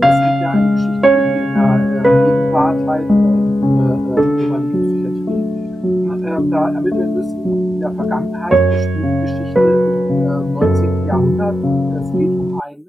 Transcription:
<<
  \new Staff \with { instrumentName = "Grand piano" } { \time 4/4 \key fis \minor \tempo 4 = 57 eis''4 cis''4 b'2 | a'2.~ a'8 r8 | cis''4 b'4 a'2 | }
  \new Staff \with { instrumentName = "Grand piano" } { \clef bass \time 4/4 \key fis \minor cis8 gis8 cis'8 gis8 cis8 cis'8 gis8 cis'8 | d8 fis8 a8 fis8 d8 a8 fis8 a8 | fis,8 cis8 fis8 cis8 fis,8 fis8 cis8 fis8 | }
>>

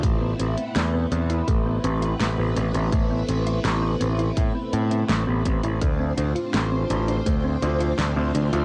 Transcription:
<<
  \new Staff \with { instrumentName = "String machine" } { \time 4/4 \key a \minor \tempo 4 = 83 <a b c' e' b'>1~ | <a b c' e' b'>1 | <a c' d' f' c''>1 | }
  \new Staff \with { instrumentName = "Synth arpeggio sound" } { \time 4/4 \key a \minor a16 b16 c'16 c'16 a16 b16 c'16 e'16 a16 b16 c'16 e'16 a16 b16 c'16 c'16 | a16 b16 c'16 e'16 a16 b16 c'16 e'16 a16 b16 c'16 c'16 a16 b16 c'16 e'16 | a16 c'16 d'16 f'16 a16 c'16 d'16 d'16 a16 c'16 d'16 f'16 a16 c'16 d'16 f'16 | }
  \new Staff \with { instrumentName = "Picked electric bass" } { \clef bass \time 4/4 \key a \minor a,,8 a,,16 r16 e,8 e,8 a,,8 a,,8 a,,16 a,,16 a,,16 a,,16 | a,,8 a,,8 a,,8 a,,8 a,16 r16 a,8 a,,16 a,,16 a,,16 a,,16 | d,8 d,16 r16 a,,8 a,,8 d,8 d,8 d,16 d,16 d,16 d,16 | }
  \new DrumStaff \with { instrumentName = "Drums" } \drummode { \time 4/4 <hh bd>8 hh16 hh16 <hh sn>8 hh16 hh16 <hh bd>8 hh16 hh16 <hh sn>8 hh16 hh16 | <hh bd>8 hh16 hh16 <hh sn>8 hh16 hh16 <hh bd>8 hh16 hh16 <hh sn>8 <hh bd>16 hh16 | <hh bd>8 hh16 hh16 <hh sn>8 hh16 hh16 <hh bd>8 hh16 hh16 <hh sn>8 hh16 hh16 | }
>>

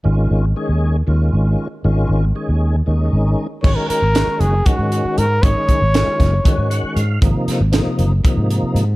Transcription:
<<
  \new Staff \with { instrumentName = "Trumpet" } { \time 7/8 \key aes \mixolydian \tempo 4 = 117 r2. r8 | r2. r8 | des''16 bes'16 bes'4 aes'8 ges'4 bes'8 | des''2. r8 |
r2. r8 | }
  \new Staff \with { instrumentName = "Tonewheel organ" } { \time 7/8 \key aes \mixolydian r2. r8 | r2. r8 | r2. r8 | r2 r8 ges''8 f''8 |
r2. r8 | }
  \new Staff \with { instrumentName = "Tonewheel organ" } { \time 7/8 \key aes \mixolydian <ees aes des' f'>4 <ees aes des' aes'>4 <ees aes des' f'>4 r8 | <ees aes des' f'>4 <ees aes des' aes'>4 <ees aes des' ees'>4 r8 | <ees aes des' ges'>4 <ees aes des' ges'>4 <ees aes des' ges'>4 r8 | <ees aes des' ees'>4 <ees aes des' f'>4 <ees aes des' ges'>4 r8 |
<c f bes ees'>4 <c f bes ees'>4 <c f bes ees'>4 r8 | }
  \new Staff \with { instrumentName = "Fretless electric bass" } { \clef bass \time 7/8 \key aes \mixolydian aes,,8 aes,,8 r16 ees,8. ees,8 aes,,8 r8 | aes,,8 aes,,8 r16 ees,8. ees,8 aes,,8 r8 | aes,,16 r8 aes,,8 r16 ges,,8 r16 aes,8 r16 aes,8 | aes,,16 r8 aes,,8 r16 ges,,8 r16 aes,8 r16 aes,8 |
aes,,16 r8 aes,,8 r16 ges,,8 r16 aes,8 r16 aes,8 | }
  \new DrumStaff \with { instrumentName = "Drums" } \drummode { \time 7/8 r4 r4 r4. | r4 r4 r4. | <cymc bd>8 hh8 <hh sn>8 hh8 <hh bd>8 hh8 hh8 | <hh bd>8 <hh bd>8 <hh sn>8 <hh bd sn>8 <hh bd>8 hh8 hh8 |
<hh bd>8 <hh sn>8 <hh sn>8 hh8 <hh bd>8 hh8 hh8 | }
>>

